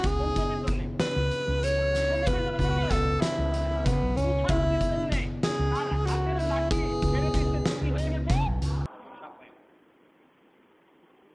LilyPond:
<<
  \new Staff \with { instrumentName = "Tenor saxophone" } { \time 7/8 \key e \major \tempo 4 = 95 gis'4 r8 b'4 cis''4 | b'4 a'8 e'4 b8 cis'8 | e'4 r8 gis'4 fis'8 e'8 | gis'2~ gis'8 r4 | }
  \new Staff \with { instrumentName = "Tine electric piano" } { \time 7/8 \key e \major <cis b e' gis'>2.~ <cis b e' gis'>8 | <cis b e' b'>2.~ <cis b e' b'>8 | <cis b e' gis'>2.~ <cis b e' gis'>8 | <cis b e' b'>2.~ <cis b e' b'>8 | }
  \new Staff \with { instrumentName = "Fretless electric bass" } { \clef bass \time 7/8 \key e \major cis,8 r4 r16 cis,16 r16 cis,4~ cis,16~ | cis,8 cis,8 cis,8 r16 cis,8. cis16 b,,16 cis,8 | cis,8 r4 r16 cis,16 r16 cis,4~ cis,16~ | cis,8 cis,8 cis,8 r16 cis,8. cis16 b,,16 cis,8 | }
  \new DrumStaff \with { instrumentName = "Drums" } \drummode { \time 7/8 <hh bd>8 <hh bd>8 <hh bd>8 <hh sn>8 hh8 hh8 <hh sn>8 | <hh bd>8 <hh bd>8 <hh bd sn>8 <hh sn>8 hh8 <hh bd>8 hh8 | <hh bd>8 <hh bd>8 <hh bd sn>8 <hh sn>8 hh8 hh8 hh8 | <hh bd>8 <hh bd>8 <hh bd sn>8 <hh sn>8 hh8 <hh bd sn>8 hh8 | }
>>